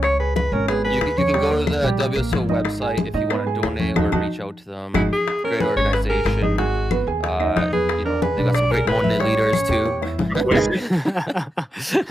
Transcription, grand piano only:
\new Staff \with { instrumentName = "Grand piano" } { \time 4/4 \key gis \minor \tempo 4 = 183 <cis' cis''>8 <gis' gis''>4 <cis' cis''>8 <b b'>8 <gis' gis''>4 <cis' cis''>8 | <g g'>8 <ais ais'>4 <g g'>4 <ais ais'>4 <dis' dis''>8~ | <dis' dis''>8 <gis' gis''>4 <dis' dis''>8 <b b'>8 <gis' gis''>4 <cis' cis''>8 | <dis' fis' a'>8 <dis' fis' a'>8 r2 <dis' fis' gis'>8 r8 |
r8 <cis' cis''>8 <gis' gis''>8 <cis' cis''>4 <gis' gis''>4 <dis' dis''>8 | <gis gis'>4 <b b'>8 <gis' gis''>4 <dis' dis''>4 <b b'>8~ | <b b'>8 <d' d''>8 <gis' gis''>8 <d' d''>4 <gis' gis''>4 <e' e''>8 | <g g'>4 <cis' cis''>8 <g' g''>4 <e' e''>4 <b b'>8 |
<gis dis' fis' gis' ais' b'>8 r2. r8 | }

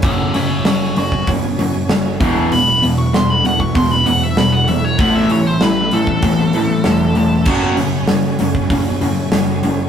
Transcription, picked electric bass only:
\new Staff \with { instrumentName = "Picked electric bass" } { \clef bass \time 4/4 \key fis \minor \tempo 4 = 97 fis,,8 fis,,8 fis,,8 fis,,8 fis,,8 fis,8 fis,,8 e,,8 | e,,8 e,,8 e,,8 e,,8 e,,8 e,8 e,,4 | a,,8 a,,8 a,,8 a,,8 a,,8 a,8 e,,4 | fis,,8 fis,,8 fis,,8 fis,,8 fis,,8 fis,8 fis,,4 | }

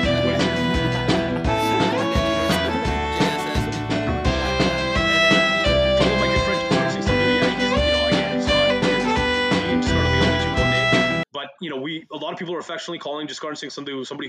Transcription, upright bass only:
\new Staff \with { instrumentName = "Upright bass" } { \clef bass \time 4/4 \key c \lydian \tempo 4 = 171 e,,2 b,,2 | a,,2 e,2 | d,2 a,,2 | c,2 g,,2 |
c,2 g,,2 | g,,2 d,2 | g,,2 d,2 | e,,2 b,,2 | }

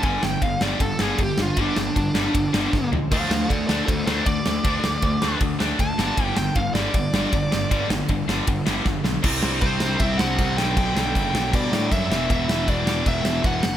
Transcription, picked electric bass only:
\new Staff \with { instrumentName = "Picked electric bass" } { \clef bass \time 4/4 \key g \lydian \tempo 4 = 156 g,,8 g,,8 g,,8 g,,8 g,,8 g,,8 g,,8 g,,8 | g,,8 g,,8 g,,8 g,,8 g,,8 g,,8 g,,8 cis,8 | d,8 d,8 d,8 d,8 d,8 d,8 d,8 d,8 | d,8 d,8 d,8 d,8 d,8 d,8 d,8 g,,8 |
g,,8 g,,8 g,,8 g,,8 g,,8 g,,8 g,,8 g,,8 | g,,8 g,,8 g,,8 g,,8 g,,8 g,,8 g,,8 b,,8 | c,8 c,8 c,4 c,8 c,8 c,8 b,,8 | b,,8 b,,8 fis,,8 b,,8 b,8 a,8 fis,8 e,,8 |
e,,8 e,,8 e,,4 e,,8 e,,8 e,,8 fis,,8 | }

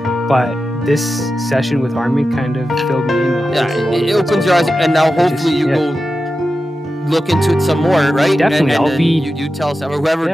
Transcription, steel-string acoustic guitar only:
\new Staff \with { instrumentName = "Steel-string acoustic guitar" } { \time 6/8 \key g \minor \tempo 4. = 49 <bes, bes d' bes'>8 bes8 d'8 bes'8 d'8 bes8 | d8 d'8 f'8 g'16 a'16 f'8 d'8 | d8 d'8 f'8 a'8 f'8 d'8 | <g, d g bes d' g'>2. | }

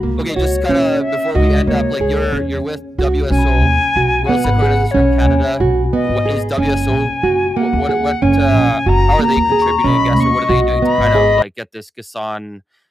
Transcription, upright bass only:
\new Staff \with { instrumentName = "Upright bass" } { \clef bass \time 5/8 \key b \major \tempo 4 = 92 cis,16 r16 cis,8 ais,8 r8 cis,8 | cis,16 r16 cis,8 e,8 r8 cis,8 | b,,8 dis,16 r16 b,,8 r16 gis,,8. | b,,8 dis,16 r16 b,,8 r16 gis,,8. |
fis,,8 ais,,16 r16 fis,,8 r16 dis,8. | fis,,8 ais,,16 r16 fis,,8 r16 dis,8. | b,,8 dis,16 r16 b,,8 r16 gis,,8. | }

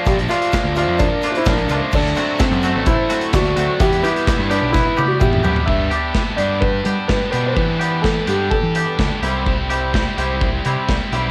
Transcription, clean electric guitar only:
\new Staff \with { instrumentName = "Clean electric guitar" } { \time 4/4 \key g \major \tempo 4 = 128 <f a d' f'>8 <f a d' f'>8 r8 <f a d' f'>8 r8 <f a d' f'>8 r8 <f a d' f'>8 | r8 <fis a c' fis'>8 r8 <fis a c' fis'>8 r8 <fis a c' fis'>8 r8 <fis a c' fis'>8 | r8 <b d' g'>8 r8 <b d' g'>8 r8 <b d' g'>8 r8 <b d' g'>8 | r8 <b d' g'>8 r8 <b d' g'>8 r8 <b d' g'>8 r8 <b d' g'>8 |
r8 <b d' g'>8 r8 <b d' g'>8 r8 <b d' g'>8 r8 <g c' e' g'>8 | r8 <g c' e' g'>8 r8 <g c' e' g'>8 r8 <g c' e' g'>8 r8 <g c' e' g'>8 | }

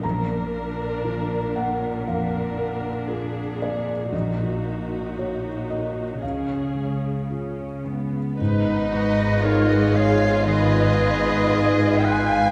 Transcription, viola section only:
\new Staff \with { instrumentName = "Viola section" } { \time 4/4 \key aes \dorian \tempo 4 = 58 << { bes'2 bes'4 aes'4 | ges'2 aes'4 des'8 ces'8 | ces''8 ces''8 aes'4 ces''8 ces''8 aes'8 f'8 | } \\ { d'2 d'2 | ees'2 des'4 r4 | r1 | } >> }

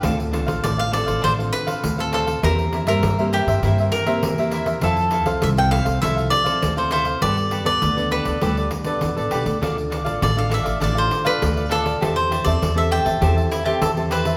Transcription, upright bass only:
\new Staff \with { instrumentName = "Upright bass" } { \clef bass \time 4/4 \key d \dorian \tempo 4 = 100 d,8. a,,16 a,,8. a,,16 a,,8 r8 d,4 | e,8. g,16 g,8. g,16 g,8 r8 e,4 | f,8. c,16 c,8. c,16 c,8 r8 d,4 | g,8. d,16 d,8. d,16 d,8 r8 e,16 a,,16 b,,16 d,16 |
d,8. a,,16 a,,8. a,,16 a,,8 r8 d,4 | e,8. e,16 e,8. e,16 e,8 r8 e,4 | }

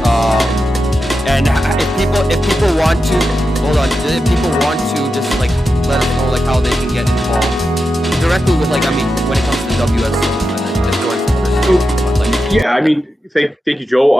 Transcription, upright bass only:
\new Staff \with { instrumentName = "Upright bass" } { \clef bass \time 4/4 \key b \major \tempo 4 = 171 b,,2. r8 fis,,8~ | fis,,4 r8 fis,,4. gis,,4 | gis,,2. r8 dis,8~ | dis,4 r8 gis,4. gis,,8 e,,8 |
e,,2. r8 b,,8~ | b,,4 r8 e,4. e,,4 | a,,2. r8 fis,,8~ | fis,,4 r8 fis,4 fis,8 r4 |
b,,2. r8 fis,,8 | }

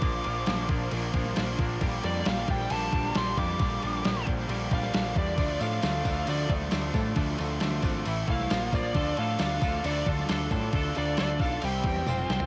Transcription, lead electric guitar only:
\new Staff \with { instrumentName = "Lead electric guitar" } { \time 4/4 \key d \minor \tempo 4 = 134 d'''4. r2 r8 | r8 d''8 f''8 g''8 a''4 c'''8 d'''8~ | d'''4. r4 f''4 d''8~ | d''8 f''4. d''8 r4. |
r2 r8 f''4 d''8~ | d''8 f''4. d''8 r4. | r8 d''8 d''8 f''8 g''2 | }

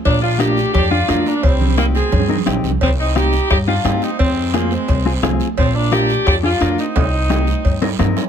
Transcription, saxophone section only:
\new Staff \with { instrumentName = "Saxophone section" } { \time 4/4 \key c \minor \tempo 4 = 174 <bes d'>8 <d' f'>8 <d' g'>4 <d' g'>8 <d' f'>4 <bes d'>8 | <g c'>4 <g bes>8 <c' aes'>4. r4 | <g c'>8 <c' ees'>8 <ees' g'>4 <ees' g'>8 <d' f'>4 <c' ees'>8 | <aes c'>4 <f bes>8 <aes c'>4. r4 |
<f c'>8 <bes d'>8 <d' g'>4 <d' g'>8 <d' f'>4 <c' ees'>8~ | <c' ees'>2. r4 | }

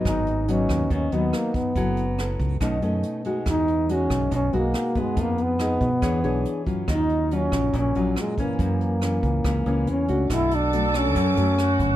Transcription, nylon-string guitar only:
\new Staff \with { instrumentName = "Nylon-string guitar" } { \time 4/4 \key ges \major \tempo 4 = 140 << { <ges b ees'>4 <ges ces' ees'>4. <ges ces' ees'>4. | <ces' fes' a'>8 r8 <ces' fes' a'>4 <a cis' dis'>8 <a cis' dis'>4 <aes dis' fis'>8~ | <aes dis' fis'>4 <gis dis' fis'>4 r8 <gis dis' fis'>4 <b dis' gis'>8~ | <b dis' gis'>4 <ces' ees' aes'>8 r8 <d' gis' cis''>8 <d' gis' cis''>4 <fis cis' f'>8~ |
<fis cis' f'>4 <ges des' f'>4. <ges des' f'>4 <fes bes des'>8~ | <fes bes des'>4 <fes bes des'>4. <fes bes des'>4 <a d' ges'>8~ | \key b \minor <a d' ges'>4 <fis a d'>4 r8 <fis a>4. | } \\ { aes,2 ees2 | ges2 b,2 | e2 b,2 | f2 e2 |
ees2 bes,2 | ges,2 des2 | b,2 fis,2 | } >> }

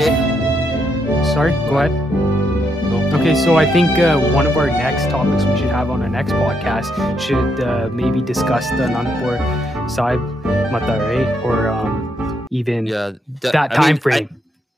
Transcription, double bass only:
\new Staff \with { instrumentName = "Double bass" } { \clef bass \time 3/4 \key g \major \tempo 4 = 173 a,,4 e,,4 a,,4 | d,4 a,,4 d,4 | g,,4 d,4 g,,4 | c,4 g,,4 c,4 |
d,4 a,,4 d,4 | g,,4 d,4 g,,4 | \key g \minor g,,8 r8 d,8 r8 g,,8 r8 | c,8 r8 g,,8 r8 c,8 r8 |
c,8 r8 c,8 r8 c,8 r8 | d,8 r8 a,,8 r8 d,8 r8 | g,,8 r8 d,8 r8 g,,8 r8 | a,,8 r8 e,,8 r8 a,,8 r8 | }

